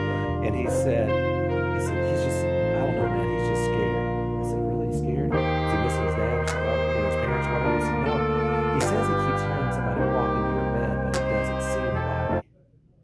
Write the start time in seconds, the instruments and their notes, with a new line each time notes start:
Already playing: fingered electric bass G1, grand piano G2 G3 D4 F4 A#4, tonewheel organ D3 G3 D4 F4, horn section D4 F4 A#4
0.28 fingered electric bass E1
0.64 fingered electric bass F1, tonewheel organ D#3, grand piano C4 D#4 F4 B4
0.69 tonewheel organ F3 C4
0.75 grand piano C5
1.08 horn section C5
1.49 horn section A#4
1.85 horn section D#4 A4 C5
2.62 fingered electric bass A1
2.98 fingered electric bass A#1, grand piano A#2 A#3 D4 F4 A#4, tonewheel organ D3 A#3, horn section D4
3.02 horn section F4 A#4
4.94 fingered electric bass D2
5.30 fingered electric bass D#2, grand piano D#3 A#3 D#4 G4 C5, tonewheel organ A#4 D#5 G5 C6
5.35 horn section A#3 C4 G4
6.48 horn section G4 C5, clap
7.27 fingered electric bass C#2, horn section F4 A#4
7.64 fingered electric bass D2, grand piano D3 A#3 F4 D5 A5, tonewheel organ A#3 F5 A5 D6
8.06 horn section F4 A4
8.81 fingered electric bass G1, grand piano G2 B3 F4 G4 D5, tonewheel organ B4 G5, clap
8.85 horn section B3 D4 G4
9.60 fingered electric bass B1
9.96 fingered electric bass C2, grand piano C3 A#3 D#4 G4 C5, tonewheel organ C5
10.01 horn section A#3 D#4 G4
11.14 horn section D#4 G4 C5, clap
11.92 fingered electric bass E1, horn section C4 D#4 A4
12.29 fingered electric bass F1, grand piano A3 D#4 F4 C5, tonewheel organ C5 F5 A5